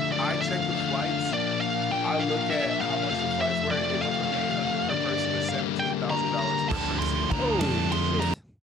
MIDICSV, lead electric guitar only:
0, 0, Header, 1, 2, 480
1, 0, Start_track
1, 0, Key_signature, -1, "minor"
1, 0, Tempo, 600000
1, 1050, Time_signature, 6, 3, 24, 8
1, 6670, End_track
2, 0, Start_track
2, 0, Title_t, "Lead electric guitar"
2, 0, Program_c, 0, 29
2, 94, Note_on_c, 0, 74, 75
2, 327, Note_off_c, 0, 74, 0
2, 330, Note_on_c, 0, 77, 89
2, 1064, Note_off_c, 0, 77, 0
2, 1067, Note_on_c, 0, 74, 92
2, 1283, Note_off_c, 0, 74, 0
2, 1286, Note_on_c, 0, 77, 85
2, 1531, Note_on_c, 0, 79, 94
2, 1535, Note_off_c, 0, 77, 0
2, 1755, Note_on_c, 0, 77, 93
2, 1777, Note_off_c, 0, 79, 0
2, 2000, Note_off_c, 0, 77, 0
2, 2004, Note_on_c, 0, 76, 89
2, 2243, Note_off_c, 0, 76, 0
2, 2247, Note_on_c, 0, 77, 99
2, 2468, Note_off_c, 0, 77, 0
2, 2477, Note_on_c, 0, 77, 107
2, 2725, Note_off_c, 0, 77, 0
2, 2728, Note_on_c, 0, 76, 86
2, 2965, Note_off_c, 0, 76, 0
2, 2968, Note_on_c, 0, 74, 88
2, 3212, Note_off_c, 0, 74, 0
2, 3216, Note_on_c, 0, 77, 96
2, 3913, Note_off_c, 0, 77, 0
2, 3916, Note_on_c, 0, 74, 99
2, 4389, Note_on_c, 0, 77, 90
2, 4416, Note_off_c, 0, 74, 0
2, 4456, Note_off_c, 0, 77, 0
2, 4637, Note_on_c, 0, 79, 97
2, 4704, Note_off_c, 0, 79, 0
2, 4882, Note_on_c, 0, 82, 109
2, 5104, Note_off_c, 0, 82, 0
2, 5113, Note_on_c, 0, 82, 106
2, 5347, Note_off_c, 0, 82, 0
2, 5350, Note_on_c, 0, 81, 112
2, 5588, Note_off_c, 0, 81, 0
2, 5591, Note_on_c, 0, 84, 96
2, 5844, Note_off_c, 0, 84, 0
2, 5847, Note_on_c, 0, 82, 93
2, 6076, Note_off_c, 0, 82, 0
2, 6080, Note_on_c, 0, 81, 105
2, 6331, Note_off_c, 0, 81, 0
2, 6335, Note_on_c, 0, 84, 115
2, 6556, Note_off_c, 0, 84, 0
2, 6559, Note_on_c, 0, 82, 114
2, 6670, Note_off_c, 0, 82, 0
2, 6670, End_track
0, 0, End_of_file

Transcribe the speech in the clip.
I checked the flights. I look at how much the flights were. It went from 800 per person to $17,000 per person. Holy shit.